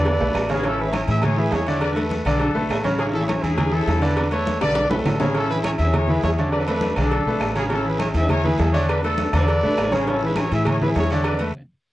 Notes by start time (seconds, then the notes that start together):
Already playing: E2 D3 D4 A4 B4 D5
0.05 cowbell, low timbale, low agogo, long guiro
0.20 B1 A3 A4 B4, high conga, low timbale
0.35 A1, cowbell, high conga, low timbale, low agogo, short guiro, claves
0.49 C#3 C#4 G#4 C#5, cowbell, low timbale, low agogo, short guiro
0.64 C#3 C#4 E4 A4 C#5, cowbell, high conga, low agogo, long guiro
0.79 E3 E4 G#4 B4, high conga
0.93 C#5, cowbell, high conga, low timbale, low agogo, short guiro, claves
1.08 A2 E3 E4 G#4 E5, high conga, low agogo, short guiro
1.22 E4 G#4 C#5, cowbell, high conga, low conga, low agogo, long guiro, claves
1.37 E3 E4 G#4 B4, high conga
1.52 E2 C#5, cowbell, high conga, low timbale, low agogo, short guiro
1.67 D3 D4 C#5 D5, cowbell, short guiro
1.81 A4 B4 D5, cowbell, low agogo, long guiro, claves
1.96 A3 A4 B4, cowbell, high conga, low agogo
2.10 cowbell, high conga, low timbale, short guiro
2.25 B1 D3 D4 A4 D5, cowbell, low agogo, short guiro, claves
2.39 cowbell, high conga, low agogo, long guiro
2.55 B1 A3 A4 B4, high conga
2.69 A1, cowbell, high conga, low timbale, low agogo, short guiro, claves
2.84 C#3 C#4 C#5, cowbell, high conga, low agogo, short guiro
2.99 C#3 C#4 E4 G#4 C#5, cowbell, high conga, low agogo, long guiro
3.13 E3 E4 G#4 A4, high conga
3.27 C#5, cowbell, high conga, low timbale, low agogo, short guiro, claves
3.42 E2 E3 C#4 E4 G#4, high conga, low agogo, short guiro
3.58 cowbell, high conga, low conga, low agogo, long guiro, claves
3.72 E3 C#4 E4 G#4 A4, high conga
3.87 E2, cowbell, high conga, low timbale, low agogo, short guiro
4.01 D3 D4 B4 D5, cowbell, short guiro
4.16 cowbell, low agogo, long guiro, claves
4.31 A3 A4 B4 C#5, cowbell, high conga, low agogo
4.46 cowbell, high conga, low timbale, short guiro
4.60 B1 D3 D4 A4 B4 D5, cowbell, high bongo, low agogo, short guiro, claves
4.75 cowbell, high bongo, high conga, low agogo, long guiro
4.89 B1 A3 A4 B4, high conga, high timbale
5.05 A1 D4 A4, cowbell, low bongo, low conga, high timbale, low agogo, short guiro, claves
5.20 C#3 C#4 G#4 C#5, cowbell, low bongo, low conga, low timbale, low agogo, short guiro
5.34 C#3 C#4 E4 A4 C#5, cowbell, high conga, low agogo, long guiro
5.50 E3 E4 G#4 B4, high conga
5.64 C#5, cowbell, high conga, low timbale, low agogo, short guiro, claves
5.78 E2 E3 E4 G#4 E5, high conga, low agogo, short guiro
5.93 E4 G#4 C#5, cowbell, high conga, low conga, low agogo, long guiro, claves
6.08 E3 E4 G#4 B4, high conga, low conga
6.22 E2 C#5, cowbell, high conga, low timbale, low agogo, short guiro
6.36 D3 D4 C#5 D5, cowbell, short guiro
6.51 A4 B4 D5, cowbell, high conga, low agogo, long guiro, claves
6.66 A3 D4 A4 B4, cowbell, high conga, low agogo
6.81 cowbell, high conga, low timbale, short guiro
6.96 B1 D3 D4 A4 D5, cowbell, high conga, low agogo, short guiro, claves
7.11 cowbell, high conga, low agogo, long guiro
7.25 B1 A3 A4 B4, high conga
7.40 A1, cowbell, high conga, low timbale, low agogo, short guiro, claves
7.56 C#3 C#4 G#4 C#5, cowbell, low agogo, short guiro
7.70 C#3 C#4 E4 A4 C#5, cowbell, high conga, low agogo, long guiro
7.85 E3 E4 G#4 B4, high conga
7.99 C#5, cowbell, high conga, low timbale, low agogo, short guiro, claves
8.14 E2 E3 E4 G#4 E5, high conga, low agogo, short guiro
8.29 E4 G#4 C#5, cowbell, high conga, low conga, low agogo, long guiro, claves
8.44 E3 E4 G#4 B4, high conga, low conga
8.58 E2 A4, cowbell, high conga, low timbale, low agogo, short guiro
8.73 D3 D4 C#5 D5, cowbell, short guiro
8.88 D4 B4, cowbell, high conga, low agogo, long guiro, claves
9.03 A3 D4 A4 B4, cowbell, high conga, low agogo
9.18 cowbell, high conga, low timbale, short guiro
9.33 E2 D3 D4 A4 B4 D5, cowbell, high conga, low agogo, short guiro, claves
9.48 cowbell, high conga, low agogo, long guiro
9.62 B1 A3 A4 B4, high conga
9.77 A1, cowbell, high conga, low timbale, low agogo, short guiro, claves
9.91 C#3 C#4 G#4 C#5, cowbell, high conga, low agogo, short guiro
10.07 C#3 C#4 E4 A4 C#5, cowbell, high conga, low agogo, long guiro
10.21 E3 E4 G#4 B4, high conga
10.36 C#5, cowbell, high conga, low timbale, low agogo, short guiro, claves
10.51 A2 E3 E4 G#4 E5, low agogo, short guiro
10.65 E4 G#4 C#5, cowbell, high conga, low conga, low agogo, long guiro, claves
10.81 E3 E4 G#4 B4, high conga, low conga
10.95 E2 C#5, cowbell, high conga, low timbale, low agogo, short guiro
11.10 D3 D4 C#5 D5, cowbell, short guiro
11.24 A4 B4 D5, cowbell, low agogo, long guiro, claves
11.39 A3 A4 B4, cowbell, high conga, low agogo